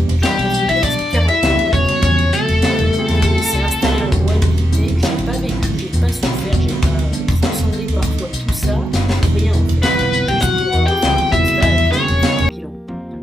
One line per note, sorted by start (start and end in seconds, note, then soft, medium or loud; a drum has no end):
0.00 0.13 E3 medium
0.00 0.13 G3 medium
0.00 0.13 B3 medium
0.00 0.13 D4 medium
0.00 0.14 G4 medium
0.09 0.21 E1 medium
0.09 ride medium
0.22 1.00 E3 medium
0.22 1.00 G3 medium
0.22 0.66 G3 medium
0.22 1.00 B3 medium
0.22 1.00 D4 medium
0.22 0.70 G4 medium
0.22 1.00 G4 medium
0.22 snare medium
0.22 hi-hat pedal medium
0.22 ride medium
0.39 0.65 B1 medium
0.39 snare soft
0.39 ride medium
0.53 hi-hat pedal medium
0.69 0.96 B1 medium
0.69 0.82 E4 medium
0.69 0.83 E5 medium
0.69 ride medium
0.83 1.26 D4 medium
0.83 1.26 D5 medium
0.83 kick medium
0.83 hi-hat pedal medium
0.83 ride medium
0.99 muted fretless electric bass stroke soft
0.99 ride medium
1.12 1.27 E2 medium
1.12 hi-hat pedal medium
1.28 1.70 E4 medium
1.28 1.70 E5 medium
1.28 ride medium
1.43 1.57 C#2 medium
1.43 1.73 E3 medium
1.43 1.71 G3 medium
1.43 1.72 B3 medium
1.43 1.73 D4 medium
1.43 1.74 G4 medium
1.43 snare medium
1.43 hi-hat pedal medium
1.43 ride medium
1.59 muted fretless electric bass stroke soft
1.59 ride medium
1.72 1.87 E1 medium
1.72 2.21 C#3 medium
1.72 2.21 G3 medium
1.72 2.22 A3 medium
1.72 2.22 B3 medium
1.72 2.01 C#4 medium
1.72 2.22 F#4 medium
1.72 2.01 C#5 medium
1.72 kick medium
1.72 hi-hat pedal medium
1.88 ride medium
2.02 2.29 E2 medium
2.02 2.31 C#4 medium
2.02 2.34 C#5 medium
2.02 kick medium
2.02 hi-hat pedal medium
2.02 ride medium
2.19 ride medium
2.33 2.53 C#3 medium
2.33 2.53 G3 medium
2.33 4.09 A3 medium
2.33 2.53 A3 medium
2.33 2.53 B3 medium
2.33 2.54 F#4 medium
2.33 4.09 A4 medium
2.33 hi-hat pedal medium
2.48 2.61 E1 medium
2.48 ride medium
2.61 3.39 C#3 medium
2.61 3.39 G3 medium
2.61 3.40 A3 medium
2.61 3.40 B3 medium
2.61 3.40 G4 medium
2.61 snare medium
2.61 hi-hat pedal medium
2.61 ride medium
2.79 2.91 E1 medium
2.79 ride medium
2.93 hi-hat pedal medium
3.08 3.35 E2 medium
3.08 snare soft
3.08 ride medium
3.22 kick medium
3.22 hi-hat pedal medium
3.22 ride medium
3.38 muted fretless electric bass stroke soft
3.38 ride medium
3.52 3.67 C#2 medium
3.52 hi-hat pedal medium
3.68 ride soft
3.82 3.97 C#2 medium
3.82 4.12 C#3 medium
3.82 4.12 G3 medium
3.82 4.10 A3 medium
3.82 4.13 B3 medium
3.82 4.13 G4 medium
3.82 snare loud
3.82 hi-hat pedal medium
3.82 ride medium
3.98 ride medium
4.10 4.39 E1 medium
4.10 4.60 D3 medium
4.10 4.61 F#3 medium
4.10 4.61 A3 medium
4.10 4.61 C#4 medium
4.10 4.61 F#4 medium
4.10 kick medium
4.10 hi-hat pedal medium
4.28 snare soft
4.28 ride medium
4.42 4.83 E1 medium
4.42 kick medium
4.42 hi-hat pedal medium
4.42 ride medium
4.58 ride medium
4.72 4.92 D3 medium
4.72 4.92 F#3 medium
4.72 4.92 A3 medium
4.72 4.92 C#4 medium
4.72 4.93 E4 medium
4.72 hi-hat pedal medium
4.88 5.01 E1 medium
4.88 ride soft
5.02 5.79 D3 medium
5.02 5.80 F#3 medium
5.02 5.80 A3 medium
5.02 5.80 C#4 medium
5.02 5.80 E4 loud
5.02 snare medium
5.02 hi-hat pedal medium
5.02 ride medium
5.19 5.45 A1 medium
5.19 ride medium
5.33 hi-hat pedal medium
5.49 5.75 A1 medium
5.49 snare soft
5.49 ride medium
5.63 kick medium
5.63 hi-hat pedal medium
5.63 ride medium
5.79 muted fretless electric bass stroke soft
5.79 ride medium
5.93 6.07 E2 medium
5.93 hi-hat pedal medium
6.08 ride medium
6.22 6.37 B1 medium
6.22 6.50 D3 medium
6.22 6.52 F#3 medium
6.22 6.51 A3 medium
6.22 6.53 C#4 medium
6.22 6.51 F#4 medium
6.22 snare medium
6.22 hi-hat pedal medium
6.22 ride medium
6.38 muted fretless electric bass stroke soft
6.38 snare soft
6.38 ride medium
6.51 6.67 E1 medium
6.51 7.01 D3 medium
6.51 7.01 G3 medium
6.51 7.01 A3 medium
6.51 7.01 B3 medium
6.51 7.01 F#4 medium
6.51 kick medium
6.51 hi-hat pedal medium
6.68 muted fretless electric bass stroke soft
6.68 snare soft
6.68 ride medium
6.82 7.09 D2 medium
6.82 kick medium
6.82 hi-hat pedal medium
6.82 ride medium
6.99 ride medium
7.11 7.32 D3 medium
7.11 7.32 G3 medium
7.11 7.32 A3 medium
7.11 7.32 B3 medium
7.11 7.33 D4 medium
7.11 hi-hat pedal medium
7.28 7.41 E1 medium
7.28 kick medium
7.28 ride medium
7.42 8.20 D3 medium
7.42 8.20 G3 medium
7.42 8.20 A3 medium
7.42 8.20 B3 medium
7.42 8.20 A4 medium
7.42 snare medium
7.42 hi-hat pedal medium
7.42 ride medium
7.58 7.71 E1 medium
7.58 ride medium
7.72 hi-hat pedal medium
7.88 8.15 D2 medium
7.88 ride medium
8.02 kick medium
8.02 hi-hat pedal medium
8.02 ride medium
8.18 ride medium
8.33 8.47 B1 medium
8.33 hi-hat pedal medium
8.49 kick medium
8.49 ride medium
8.63 8.77 C#2 medium
8.63 9.01 D3 medium
8.63 9.02 G3 medium
8.63 9.02 A3 medium
8.63 9.02 B3 medium
8.63 9.02 F#4 medium
8.63 kick soft
8.63 hi-hat pedal medium
8.93 9.19 F#1 medium
8.93 snare medium
8.93 hi-hat pedal medium
9.10 snare medium
9.23 9.63 E1 medium
9.23 9.42 D3 medium
9.23 9.43 E3 medium
9.23 9.43 G3 medium
9.23 9.43 B3 medium
9.23 9.43 E4 medium
9.23 kick medium
9.23 hi-hat pedal medium
9.23 ride medium
9.39 ride soft
9.53 9.73 D3 medium
9.53 9.73 E3 medium
9.53 9.73 G3 medium
9.53 9.73 B3 medium
9.53 9.73 E4 medium
9.53 hi-hat pedal medium
9.69 9.81 E1 medium
9.69 ride soft
9.82 10.60 D3 medium
9.82 10.60 E3 medium
9.82 10.60 G3 medium
9.82 10.25 B3 medium
9.82 10.60 B3 medium
9.82 10.61 E4 medium
9.82 10.30 B4 medium
9.82 snare medium
9.82 hi-hat pedal medium
9.82 ride medium
9.99 10.25 B1 medium
9.99 snare soft
9.99 ride medium
10.13 hi-hat pedal medium
10.28 10.55 B1 medium
10.28 10.42 G4 medium
10.28 10.41 G5 medium
10.28 ride medium
10.41 10.86 F#4 medium
10.41 10.85 F#5 medium
10.41 kick medium
10.41 hi-hat pedal medium
10.41 ride medium
10.58 muted fretless electric bass stroke soft
10.58 ride medium
10.72 10.87 E2 medium
10.72 hi-hat pedal medium
10.87 11.29 G4 medium
10.87 11.33 G5 medium
10.87 ride medium
11.02 11.17 C#2 medium
11.02 11.33 D3 medium
11.02 11.33 E3 medium
11.02 11.30 G3 medium
11.02 11.32 B3 medium
11.02 11.34 G4 medium
11.02 snare loud
11.02 hi-hat pedal medium
11.02 ride medium
11.18 ride medium
11.31 11.47 E1 medium
11.31 11.81 C#3 medium
11.31 11.81 G3 medium
11.31 11.81 A3 medium
11.31 11.81 B3 medium
11.31 11.61 E4 medium
11.31 11.81 F#4 medium
11.31 11.60 E5 medium
11.31 kick medium
11.31 hi-hat pedal medium
11.48 ride medium
11.61 11.89 E2 medium
11.61 11.91 E4 medium
11.61 11.91 E5 medium
11.61 kick loud
11.61 hi-hat pedal medium
11.61 ride medium
11.78 ride medium
11.91 12.12 C#3 medium
11.91 12.12 G3 medium
11.91 12.12 A3 medium
11.91 12.12 B3 medium
11.91 12.49 C#4 medium
11.91 12.13 F#4 medium
11.91 12.49 C#5 medium
11.91 snare soft
11.91 hi-hat pedal medium
12.08 12.21 E1 medium
12.08 ride medium
12.21 12.49 C#3 medium
12.21 12.49 G3 medium
12.21 12.49 A3 medium
12.21 12.49 B3 medium
12.21 12.49 C#4 medium
12.21 snare medium
12.21 hi-hat pedal medium
12.21 ride medium
12.38 12.49 E1 medium
12.38 ride medium